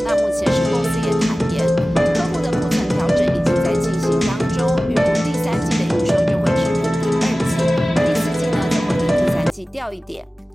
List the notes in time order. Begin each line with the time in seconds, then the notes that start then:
Already playing: D3 A3 E4 A4
0.09 D5, closed hi-hat
0.18 closed hi-hat
0.46 A1 C3 A3 E4 A4 C5, kick, closed hi-hat, crash
0.56 closed hi-hat
0.65 A1 G#4, closed hi-hat
0.75 closed hi-hat
0.84 A4, closed hi-hat
0.94 closed hi-hat
1.02 C3 A3 E4 G#4 A4, closed hi-hat
1.12 closed hi-hat
1.21 snare, closed hi-hat
1.40 A1 A4, kick, closed hi-hat
1.49 closed hi-hat
1.59 C5, closed hi-hat
1.68 closed hi-hat
1.78 A1, kick
1.96 A1 D3 B3 E4 G#4 D5, kick, closed hi-hat
2.06 closed hi-hat
2.15 A4, snare, closed hi-hat
2.25 closed hi-hat
2.34 B4, closed hi-hat
2.44 closed hi-hat
2.52 A1 D3 B3 E4 A4 B4, kick, closed hi-hat
2.62 closed hi-hat
2.71 B1, snare, closed hi-hat
2.81 A1
2.90 A1 B4, kick, closed hi-hat
2.99 closed hi-hat
3.09 E2 D5, kick, closed hi-hat
3.18 closed hi-hat
3.28 A1, kick
3.46 A1 C3 A3 F4 A4 C5, kick, closed hi-hat
3.56 closed hi-hat
3.65 A1 G#4, closed hi-hat
3.75 closed hi-hat
3.84 A4, closed hi-hat
3.94 closed hi-hat
4.02 C3 A3 F4 G#4 C5, closed hi-hat
4.12 closed hi-hat
4.21 C3, snare, closed hi-hat
4.31 A1
4.40 A1 A4, kick, closed hi-hat
4.49 closed hi-hat
4.59 C5, closed hi-hat
4.68 closed hi-hat
4.78 E2, kick
4.96 A1 D3 A3 E4 A4 D5, kick, closed hi-hat
5.06 closed hi-hat
5.15 A4, snare, closed hi-hat
5.25 closed hi-hat
5.34 B4, closed hi-hat
5.44 closed hi-hat
5.52 A1 D3 A3 E4 A4, kick, open hi-hat
5.62 closed hi-hat
5.71 snare, closed hi-hat
5.90 A2 B4, kick, closed hi-hat
5.99 closed hi-hat
6.09 A1 D5, kick, closed hi-hat
6.18 closed hi-hat
6.28 A1, kick
6.46 A1 C3 A3 E4 A4 C5, kick, closed hi-hat
6.56 closed hi-hat
6.65 A1 G#4, closed hi-hat
6.75 closed hi-hat
6.84 A4, closed hi-hat
6.94 closed hi-hat
7.02 C3 A3 E4 G#4 A4, closed hi-hat
7.12 closed hi-hat
7.21 snare, closed hi-hat
7.40 A1 A4, kick, closed hi-hat
7.49 closed hi-hat
7.59 C5, closed hi-hat
7.68 closed hi-hat
7.78 A1, kick
7.96 A1 D3 G#3 B3 E4 G#4 D5, kick, closed hi-hat
8.06 closed hi-hat
8.15 A4, snare, closed hi-hat
8.25 closed hi-hat
8.34 B4, closed hi-hat
8.44 closed hi-hat
8.52 A1 D3 B3 E4 A4 B4, kick, closed hi-hat
8.62 closed hi-hat
8.71 B1, snare, closed hi-hat
8.81 A1
8.90 A1 B4, kick, closed hi-hat
8.99 closed hi-hat
9.09 E2 D5, kick, closed hi-hat
9.18 closed hi-hat
9.28 A1, kick
9.46 A1 C3 A3 F4 C5, kick, closed hi-hat